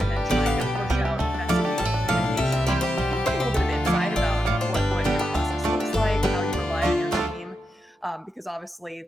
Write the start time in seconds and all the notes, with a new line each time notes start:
Already playing: D4 B4
0.00 G1 G2 G3 G4
0.16 D4
0.30 A1 D3 G3 B3 G4 D5 G5
0.46 B3 F5
0.60 B1 B2 D4 G5
0.75 B3
0.89 C2 C3 G3 B3 G4 D5 G5
1.05 G4
1.18 D2 D3 A3 A4
1.34 D4
1.48 F3 A3 D4 E4 A4 D5 F5 D6
1.64 D4 E4 G4
1.78 A1 A2 G3 A5
1.85 A3
1.94 D4
2.08 B1 F3 A3 D4 E4 A4 F5 D6
2.24 D4 E4
2.37 C2 C3 G3 G4 E5
2.52 C4 E5
2.67 E3 G3 C4 E4 C5 D5 G5
2.81 G4 C5
2.97 B1 B2 G3
3.13 C4
3.26 C2 C3 C4 E4 C5 G5
3.40 C4 G4
3.54 D2 D3 A3 F4 A4
3.72 D4
3.85 F3 A3 D4 E4 A4 C5 F5 D6
4.01 G4
4.16 A1 B2 A3 D5
4.31 D4
4.45 A2 D4 E4 A4 F5 D6
4.61 D4 C5
4.74 G1 G2 G3 D4 B4
4.91 D4
5.04 D3 G3 B3 G4 A4 D5 G5
5.19 B3 G4
5.34 D2 D3 A3 D4 F4
5.50 D4
5.64 D3 A3 D4 F4 D5 A5
5.80 D4 G4
5.93 G1 G2 D4 A4
6.23 D3 G3 B3 D4 G4 B4 D5 G5
6.53 D2 D3 F4 D5
6.82 D3 A3 D4 F4 D5 A5
7.11 D2 D3 A3 D4 F4 A4 D5 A5
7.17 F4 A4